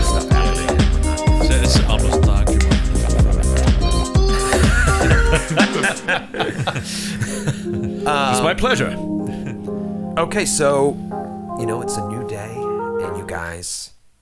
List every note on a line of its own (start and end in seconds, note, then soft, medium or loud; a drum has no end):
0.00 0.18 A#1 loud
0.00 6.03 C4 medium
0.00 6.03 G4 medium
0.00 2.19 D5 medium
0.00 6.03 D#5 loud
0.07 0.16 F4 medium
0.07 open hi-hat medium
0.20 shaker medium
0.31 0.69 G4 loud
0.31 kick loud
0.31 shaker medium
0.45 snare soft
0.45 shaker soft
0.55 open hi-hat loud
0.68 1.14 D2 loud
0.68 finger snap medium
0.68 shaker medium
0.79 kick loud
0.79 snare loud
0.79 shaker medium
0.92 shaker soft
1.03 1.12 D#4 medium
1.03 open hi-hat medium
1.17 1.23 D#4 medium
1.17 shaker medium
1.27 1.36 D#4 medium
1.27 kick loud
1.27 shaker medium
1.41 1.62 C2 loud
1.41 1.47 D#4 medium
1.41 shaker soft
1.51 open hi-hat loud
1.65 1.86 C2 loud
1.65 shaker medium
1.75 kick loud
1.75 snare loud
1.75 shaker medium
1.89 2.10 A#1 loud
1.89 shaker soft
1.99 open hi-hat medium
2.12 2.21 D#2 loud
2.12 shaker medium
2.23 2.45 C2 loud
2.23 6.03 C5 medium
2.23 kick loud
2.23 shaker medium
2.36 shaker soft
2.47 2.93 C2 medium
2.47 open hi-hat loud
2.61 finger snap medium
2.61 shaker medium
2.71 kick loud
2.71 snare loud
2.71 shaker medium
2.84 shaker soft
2.95 3.41 A#1 loud
2.95 open hi-hat medium
3.10 shaker medium
3.19 kick loud
3.19 shaker medium
3.32 shaker soft
3.43 3.78 C2 loud
3.43 open hi-hat loud
3.57 finger snap medium
3.57 shaker medium
3.67 kick loud
3.67 snare loud
3.67 shaker medium
3.81 4.02 A#1 loud
3.81 3.87 F4 medium
3.81 shaker soft
3.91 4.00 F4 medium
3.91 open hi-hat medium
4.05 shaker medium
4.15 4.53 G4 loud
4.15 kick loud
4.15 shaker medium
4.28 snare soft
4.28 shaker soft
4.39 open hi-hat loud
4.53 4.98 D2 loud
4.53 finger snap medium
4.53 shaker medium
4.63 kick loud
4.63 snare loud
4.63 shaker medium
4.77 shaker soft
4.87 5.09 G4 loud
4.87 open hi-hat medium
5.01 5.33 C2 loud
5.01 shaker medium
5.11 5.20 A#4 medium
5.11 kick loud
5.11 shaker medium
5.25 5.31 A#4 medium
5.25 shaker soft
5.35 open hi-hat loud
5.48 shaker medium
5.59 snare loud
5.59 shaker medium
5.73 shaker soft
5.83 open hi-hat medium
5.96 shaker medium
6.07 13.38 F3 medium
6.07 13.38 G#3 medium
6.07 13.38 F4 medium
6.07 13.38 G5 medium
6.07 downlifter medium
7.27 7.36 G#3 medium
7.27 7.36 C4 medium
7.27 7.36 F4 medium
7.27 7.36 G4 loud
7.41 finger snap medium
7.65 7.71 F4 medium
7.75 9.17 G#3 medium
7.75 9.17 C4 medium
7.75 9.17 F4 medium
7.75 7.84 F4 medium
7.75 9.17 G5 medium
7.99 8.37 G#4 medium
8.71 8.80 D#4 medium
8.85 8.91 D#4 medium
8.95 9.04 D#4 medium
9.09 9.15 D#4 medium
9.19 9.28 G#3 medium
9.19 9.28 C4 medium
9.19 9.28 F4 medium
9.19 9.28 G4 loud
9.67 11.09 G#3 medium
9.67 11.09 C4 medium
9.67 11.09 F4 medium
9.67 11.09 G4 medium
11.11 11.20 G#3 medium
11.11 11.20 C4 medium
11.11 11.20 F4 medium
11.11 11.20 G4 loud
11.25 finger snap medium
11.49 11.55 F4 medium
11.59 13.01 G#3 medium
11.59 13.01 C4 medium
11.59 11.68 F4 medium
11.59 13.01 F4 medium
11.59 13.01 G5 medium
11.83 12.21 G#4 medium
12.55 12.77 G#4 medium
12.79 12.88 A#4 medium
12.93 12.99 A#4 medium
13.03 13.12 G#3 medium
13.03 13.12 C4 medium
13.03 13.12 F4 medium
13.03 13.12 G4 loud